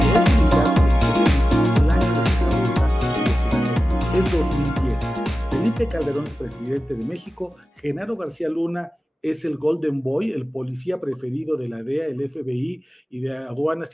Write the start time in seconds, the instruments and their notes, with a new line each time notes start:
Already playing: string machine F#3 F5 C#6
0.01 fingered electric bass A#1, clean electric guitar F#3 A#3 C#4 F4, open hi-hat
0.15 reed electric piano F#3 C#4 D#4 F4, clean electric guitar A#3 C#4 F4, closed hi-hat, shaker
0.26 fingered electric bass D#2, clean electric guitar F#3 A#3 C#4 F4, kick, snare, closed hi-hat, shaker
0.40 reed electric piano F#3 C#4 D#4 F4, shaker
0.51 fingered electric bass A#1, clean electric guitar F#3 A#3 C#4 F4, reed electric piano F#3 C#4 D#4 F4, open hi-hat
0.65 reed electric piano F#3 C#4 D#4 F4, clean electric guitar A#3 C#4 F4, closed hi-hat, shaker
0.76 fingered electric bass A#1, reed electric piano G#3 A#3 C#4 F4, clean electric guitar G#3 C#4 F4, string machine A#4 G#5, kick, closed hi-hat, shaker
0.90 closed hi-hat, shaker
1.01 fingered electric bass A#2, clean electric guitar G#3 C#4 F4, open hi-hat
1.15 reed electric piano G#3 A#3 C#4 F4, muted fingered electric bass stroke, closed hi-hat, shaker
1.26 fingered electric bass A#1, clean electric guitar G#3 C#4, kick, snare, closed hi-hat, shaker
1.40 closed hi-hat, shaker
1.51 fingered electric bass A#2, reed electric piano F#3 C#4 D#4 F4, string machine F#3 F5, clean electric guitar F#3 A#3 C#4 F4, open hi-hat
1.65 clean electric guitar A#3 C#4 F4, closed hi-hat, shaker
1.76 fingered electric bass A#1, kick, closed hi-hat, shaker
1.90 reed electric piano F#3 C#4 D#4 F4, closed hi-hat, shaker
2.01 fingered electric bass A#2, clean electric guitar F#3 A#3 C#4 F4, open hi-hat
2.15 clean electric guitar A#3 C#4 F4, closed hi-hat, shaker
2.26 fingered electric bass A#1, clean electric guitar F#3 A#3 C#4 F4, kick, snare, closed hi-hat, shaker
2.40 reed electric piano F#3 C#4 D#4 F4, shaker
2.51 fingered electric bass A#2, clean electric guitar F#3 A#3 C#4 F4, open hi-hat
2.65 clean electric guitar A#3 C#4 F4, closed hi-hat, shaker
2.76 fingered electric bass B1, clean electric guitar D#3 G#3 C#4 F#4, reed electric piano G#3 B3 C#4 D#4, string machine G#4 D#5, kick, closed hi-hat, shaker
2.90 closed hi-hat, shaker
3.01 fingered electric bass B2, clean electric guitar D#3 G#3 C#4 F#4, open hi-hat
3.15 reed electric piano G#3 B3 C#4 D#4, muted fingered electric bass stroke, closed hi-hat, shaker
3.26 fingered electric bass B1, clean electric guitar D#3 G#3 C#4 F#4, kick, snare, closed hi-hat, shaker
3.40 closed hi-hat, shaker
3.51 fingered electric bass B2, clean electric guitar D#3 G#3 C#4 F#4, reed electric piano G#3 B3 C#4 D#4, open hi-hat
3.65 clean electric guitar G#3 C#4 F#4, closed hi-hat, shaker
3.76 fingered electric bass D#2, clean electric guitar F#3 A#3 C#4 F4, string machine F#3 F5, kick, closed hi-hat, shaker
3.90 reed electric piano F#3 C#4 D#4 F4, muted fingered electric bass stroke, closed hi-hat, shaker
4.01 fingered electric bass A#1, clean electric guitar F#3 A#3 C#4 F4, open hi-hat
4.15 clean electric guitar A#3 C#4 F4, closed hi-hat, shaker
4.26 fingered electric bass D#2, clean electric guitar F#3 A#3 F4, kick, snare, closed hi-hat, shaker
4.40 reed electric piano F#3 C#4 D#4 F4, shaker
4.51 fingered electric bass A#1, clean electric guitar F#3 A#3 C#4 F4, open hi-hat
4.65 clean electric guitar A#3 C#4 F4, closed hi-hat, shaker
4.76 fingered electric bass A#1, clean electric guitar G#3 C#4 F4, reed electric piano G#3 A#3 C#4 F4, string machine A#4 G#5, kick, closed hi-hat, shaker
4.90 closed hi-hat, shaker
5.01 fingered electric bass A#2, clean electric guitar G#3 C#4 F4, open hi-hat
5.15 reed electric piano G#3 A#3 C#4 F4, muted fingered electric bass stroke, closed hi-hat, shaker
5.26 fingered electric bass A#1, clean electric guitar G#3 C#4 F4, kick, snare, closed hi-hat, shaker
5.40 closed hi-hat, shaker
5.51 fingered electric bass A#2, clean electric guitar F#3 A#3 C#4 F4, string machine F#3 F5 C#6, reed electric piano F#3 C#4 D#4 F4, open hi-hat
5.65 clean electric guitar A#3 C#4 F4, closed hi-hat, shaker
5.76 fingered electric bass A#1, kick, closed hi-hat, shaker
5.90 reed electric piano F#3 C#4 D#4 F4, closed hi-hat, shaker
6.01 fingered electric bass A#2, clean electric guitar F#3 A#3 C#4 F4, open hi-hat
6.15 clean electric guitar A#3 C#4 F4, closed hi-hat, shaker
6.26 fingered electric bass A#1, clean electric guitar F#3 A#3 C#4 F4, kick, snare, closed hi-hat, shaker
6.40 reed electric piano F#3 C#4 D#4 F4, shaker
6.51 fingered electric bass A#2, clean electric guitar F#3 A#3 C#4 F4, open hi-hat
6.65 clean electric guitar A#3 C#4 F4, closed hi-hat, shaker
6.76 fingered electric bass B1, clean electric guitar D#3 G#3 C#4 F#4, reed electric piano G#3 B3 C#4 D#4, string machine G#4 D#5, kick, closed hi-hat, shaker
6.90 closed hi-hat, shaker
7.00 fingered electric bass B2, clean electric guitar D#3 G#3 C#4 F#4, open hi-hat
7.15 reed electric piano G#3 B3 C#4 D#4, muted fingered electric bass stroke, closed hi-hat, shaker
7.26 fingered electric bass B1, clean electric guitar D#3 C#4 F#4, kick, snare, closed hi-hat, shaker
7.41 closed hi-hat, shaker
7.50 fingered electric bass B2, clean electric guitar D#3 G#3 C#4 F#4, reed electric piano G#3 B3 C#4 D#4, open hi-hat
7.65 clean electric guitar G#3 C#4 F#4, closed hi-hat, shaker
7.76 fingered electric bass D#2, clean electric guitar F#3 A#3 C#4 F4, string machine F#3 F5, kick, closed hi-hat, shaker
7.90 reed electric piano F#3 C#4 D#4 F4, closed hi-hat, shaker
8.01 fingered electric bass A#1, clean electric guitar F#3 A#3 C#4 F4, open hi-hat
8.15 reed electric piano F#3 C#4 D#4 F4, clean electric guitar C#4 F4, closed hi-hat, shaker
8.26 fingered electric bass D#2, clean electric guitar F#3 A#3 C#4 F4, kick, snare, closed hi-hat, shaker
8.40 reed electric piano F#3 C#4 D#4 F4, closed hi-hat, shaker
8.51 fingered electric bass A#1, clean electric guitar F#3 A#3 C#4 F4, reed electric piano F#3 C#4 D#4 F4, open hi-hat
8.65 reed electric piano F#3 C#4 D#4 F4, clean electric guitar A#3 C#4 F4, closed hi-hat, shaker